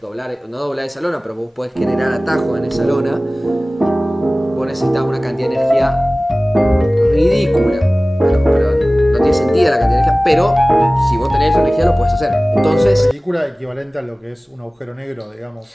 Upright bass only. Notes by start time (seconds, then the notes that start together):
5.79 F1
6.19 muted upright bass stroke
6.29 G#1
6.63 C2
6.71 D#2
6.80 G#1
7.05 B1
7.31 C#2
7.71 muted upright bass stroke
7.81 F#2
8.30 C#2
8.80 C2
9.14 F#2
9.22 D#2
9.30 F2
9.70 muted upright bass stroke
9.81 A#1
10.20 muted upright bass stroke
10.30 F1
10.70 A#1
10.79 C2
11.19 C#2
11.30 G#1
11.70 muted upright bass stroke
11.80 F1
12.21 muted upright bass stroke
12.30 G#1
12.81 G#1